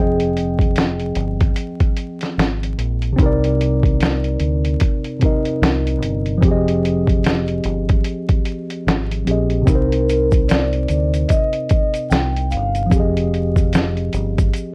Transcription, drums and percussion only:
0.20 closed hi-hat soft
0.37 closed hi-hat medium
0.59 kick medium
0.59 closed hi-hat soft
0.76 snare loud
0.76 closed hi-hat medium
1.00 closed hi-hat soft
1.16 closed hi-hat medium
1.41 kick medium
1.41 closed hi-hat soft
1.56 closed hi-hat medium
1.80 kick medium
1.80 closed hi-hat soft
1.97 closed hi-hat medium
2.21 snare soft
2.21 closed hi-hat soft
2.39 snare loud
2.39 closed hi-hat medium
2.63 closed hi-hat soft
2.79 closed hi-hat medium
3.02 closed hi-hat soft
3.18 kick loud
3.18 closed hi-hat medium
3.44 closed hi-hat medium
3.61 closed hi-hat medium
3.83 kick medium
3.83 closed hi-hat soft
4.00 snare loud
4.00 closed hi-hat medium
4.24 closed hi-hat soft
4.40 closed hi-hat medium
4.65 closed hi-hat soft
4.80 kick medium
4.80 closed hi-hat medium
5.04 closed hi-hat soft
5.21 kick medium
5.21 closed hi-hat medium
5.45 closed hi-hat soft
5.63 snare loud
5.63 closed hi-hat medium
5.87 closed hi-hat soft
6.03 closed hi-hat medium
6.26 closed hi-hat soft
6.43 kick loud
6.43 closed hi-hat medium
6.68 closed hi-hat medium
6.85 closed hi-hat medium
7.07 kick medium
7.07 closed hi-hat soft
7.24 snare loud
7.24 closed hi-hat medium
7.48 closed hi-hat soft
7.64 closed hi-hat medium
7.89 kick medium
7.89 closed hi-hat soft
8.04 closed hi-hat medium
8.29 kick medium
8.29 closed hi-hat soft
8.45 closed hi-hat medium
8.70 closed hi-hat medium
8.88 snare loud
8.88 closed hi-hat medium
9.11 closed hi-hat soft
9.27 closed hi-hat medium
9.50 closed hi-hat soft
9.67 kick loud
9.67 closed hi-hat medium
9.67 shaker medium
9.92 closed hi-hat medium
10.09 closed hi-hat medium
10.09 shaker soft
10.31 kick medium
10.31 closed hi-hat soft
10.31 shaker soft
10.49 snare loud
10.49 closed hi-hat medium
10.49 shaker medium
10.72 closed hi-hat soft
10.88 closed hi-hat medium
10.88 shaker soft
11.13 closed hi-hat soft
11.13 shaker soft
11.29 kick medium
11.29 closed hi-hat medium
11.29 shaker medium
11.53 closed hi-hat soft
11.70 kick medium
11.70 closed hi-hat medium
11.70 shaker soft
11.94 closed hi-hat medium
11.94 shaker soft
12.11 snare loud
12.11 closed hi-hat medium
12.11 shaker medium
12.36 closed hi-hat soft
12.51 closed hi-hat medium
12.51 shaker soft
12.75 closed hi-hat soft
12.75 shaker soft
12.91 kick loud
12.91 closed hi-hat medium
12.91 shaker medium
13.17 closed hi-hat medium
13.34 closed hi-hat medium
13.34 shaker soft
13.56 kick medium
13.56 closed hi-hat soft
13.56 shaker soft
13.73 snare loud
13.73 closed hi-hat medium
13.73 shaker medium
13.97 closed hi-hat soft
14.13 closed hi-hat medium
14.13 shaker medium
14.38 kick medium
14.38 closed hi-hat soft
14.38 shaker medium
14.53 closed hi-hat medium
14.53 shaker medium

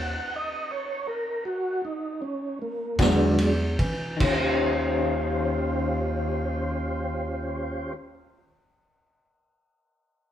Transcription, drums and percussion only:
2.99 kick medium
2.99 snare loud
2.99 ride medium
3.38 ride medium
3.79 kick medium
3.79 ride medium
4.20 kick loud
4.20 crash medium

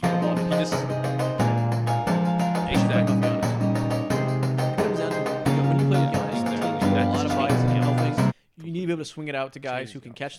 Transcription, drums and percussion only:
0.04 pandeiro medium
0.22 pandeiro soft
0.37 pandeiro medium
0.52 pandeiro medium
0.72 pandeiro medium
0.90 pandeiro soft
1.04 pandeiro medium
1.19 pandeiro medium
1.40 pandeiro medium
1.57 pandeiro soft
1.72 pandeiro medium
1.87 pandeiro medium
2.07 pandeiro medium
2.25 pandeiro soft
2.39 pandeiro medium
2.55 pandeiro medium
2.74 pandeiro medium
2.93 pandeiro soft
3.07 pandeiro medium
3.23 pandeiro medium
3.43 pandeiro medium
3.61 pandeiro soft
3.75 pandeiro medium
3.91 pandeiro medium
4.10 pandeiro medium
4.28 pandeiro soft
4.43 pandeiro medium
4.58 pandeiro medium
4.78 pandeiro medium
4.96 pandeiro soft
5.11 pandeiro medium
5.26 pandeiro medium
5.46 pandeiro medium
5.64 pandeiro soft
5.79 pandeiro medium
5.94 pandeiro medium
6.14 pandeiro medium
6.32 pandeiro soft
6.46 pandeiro medium
6.62 pandeiro medium
6.82 pandeiro medium
6.99 pandeiro soft
7.14 pandeiro medium
7.30 pandeiro medium
7.49 pandeiro medium
7.68 pandeiro soft
7.82 pandeiro medium
7.98 pandeiro medium
8.18 pandeiro medium

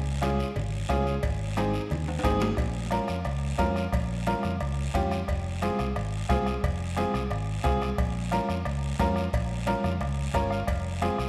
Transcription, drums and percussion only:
0.22 bombo rim medium
0.22 cowbell medium
0.22 high conga medium
0.22 short guiro medium
0.40 short guiro medium
0.56 cowbell medium
0.56 high conga soft
0.56 low conga medium
0.56 long guiro medium
0.89 bombo low medium
0.89 bombo rim medium
0.89 cowbell medium
0.89 high conga medium
0.89 low timbale medium
0.89 short guiro medium
1.07 short guiro medium
1.23 bombo low medium
1.23 cowbell loud
1.23 high conga soft
1.23 long guiro medium
1.56 bombo rim medium
1.56 cowbell medium
1.56 high conga medium
1.56 short guiro medium
1.74 short guiro medium
1.90 cowbell medium
1.90 high conga soft
1.90 low conga medium
1.90 long guiro medium
2.08 high timbale medium
2.19 high timbale medium
2.23 bombo low medium
2.23 bombo rim medium
2.23 cowbell medium
2.23 high conga medium
2.23 short guiro medium
2.30 low timbale medium
2.40 low timbale medium
2.40 short guiro medium
2.57 bombo low medium
2.57 bombo rim medium
2.57 cowbell loud
2.57 high conga soft
2.57 long guiro medium
2.91 bombo rim medium
2.91 cowbell medium
2.91 high conga medium
2.91 short guiro medium
3.08 bombo rim medium
3.08 short guiro medium
3.25 bombo rim medium
3.25 cowbell medium
3.25 high conga soft
3.25 long guiro medium
3.59 bombo low medium
3.59 bombo rim medium
3.59 cowbell medium
3.59 high conga medium
3.59 low timbale medium
3.59 short guiro medium
3.76 bombo rim medium
3.76 short guiro medium
3.92 bombo low medium
3.92 bombo rim medium
3.92 cowbell loud
3.92 high conga soft
3.92 long guiro medium
4.27 bombo rim medium
4.27 cowbell medium
4.27 high conga medium
4.27 short guiro medium
4.43 bombo rim medium
4.43 low conga medium
4.43 short guiro medium
4.60 bombo rim medium
4.60 cowbell medium
4.60 high conga soft
4.60 long guiro medium
4.95 bombo low medium
4.95 bombo rim medium
4.95 cowbell medium
4.95 high conga medium
4.95 low conga medium
4.95 short guiro medium
5.11 bombo rim medium
5.11 short guiro medium
5.28 bombo low medium
5.28 bombo rim medium
5.28 cowbell loud
5.28 high conga soft
5.28 long guiro medium
5.62 bombo rim medium
5.62 cowbell medium
5.62 high conga medium
5.62 short guiro medium
5.79 bombo rim medium
5.79 short guiro medium
5.96 bombo rim medium
5.96 cowbell medium
5.96 high conga soft
5.96 long guiro medium
6.29 bombo low medium
6.29 bombo rim medium
6.29 cowbell medium
6.29 high conga medium
6.29 low timbale medium
6.29 short guiro medium
6.46 bombo rim medium
6.46 short guiro medium
6.63 bombo low medium
6.63 bombo rim medium
6.63 cowbell loud
6.63 high conga soft
6.63 long guiro medium
6.97 bombo rim medium
6.97 cowbell medium
6.97 high conga medium
6.97 short guiro medium
7.14 bombo rim medium
7.14 short guiro medium
7.31 bombo rim medium
7.31 cowbell medium
7.31 high conga soft
7.31 long guiro medium
7.64 bombo low medium
7.64 bombo rim medium
7.64 cowbell medium
7.64 high conga medium
7.64 low conga medium
7.64 short guiro medium
7.82 bombo rim medium
7.82 short guiro medium
7.98 bombo low medium
7.98 bombo rim medium
7.98 cowbell loud
7.98 long guiro medium
8.32 bombo rim medium
8.32 cowbell medium
8.32 high conga medium
8.32 short guiro medium
8.49 bombo rim medium
8.49 short guiro medium
8.65 bombo rim medium
8.65 cowbell medium
8.65 high conga soft
8.65 long guiro medium
8.99 bombo low medium
8.99 bombo rim medium
8.99 cowbell medium
8.99 high conga medium
8.99 low timbale medium
8.99 short guiro medium
9.16 bombo rim medium
9.16 short guiro medium
9.33 bombo low medium
9.33 bombo rim medium
9.33 cowbell loud
9.33 high conga soft
9.33 long guiro medium
9.67 bombo rim medium
9.67 cowbell medium
9.67 high conga medium
9.67 short guiro medium
9.84 bombo rim medium
9.84 low conga medium
9.84 short guiro medium
10.00 bombo rim medium
10.00 cowbell medium
10.00 high conga soft
10.00 long guiro medium
10.34 bombo low medium
10.34 bombo rim medium
10.34 cowbell medium
10.34 high conga medium
10.34 low conga medium
10.34 short guiro medium
10.51 bombo rim medium
10.51 short guiro medium
10.67 bombo low medium
10.67 bombo rim medium
10.67 cowbell loud
10.67 high conga soft
10.67 long guiro medium
11.02 bombo rim medium
11.02 cowbell medium
11.02 high conga medium
11.02 short guiro medium
11.18 bombo rim medium
11.18 short guiro medium

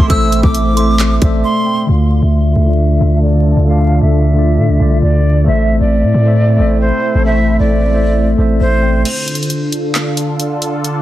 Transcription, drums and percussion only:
0.10 kick loud
0.10 closed hi-hat medium
0.32 closed hi-hat medium
0.43 kick loud
0.54 closed hi-hat medium
0.77 closed hi-hat medium
0.99 clap loud
0.99 closed hi-hat medium
1.22 kick loud
1.22 closed hi-hat medium
9.05 closed hi-hat medium
9.05 crash medium
9.28 closed hi-hat medium
9.35 closed hi-hat medium
9.43 closed hi-hat soft
9.50 closed hi-hat medium
9.72 closed hi-hat medium
9.95 clap loud
9.95 closed hi-hat medium
10.17 closed hi-hat medium
10.40 closed hi-hat medium
10.62 closed hi-hat medium
10.84 closed hi-hat medium

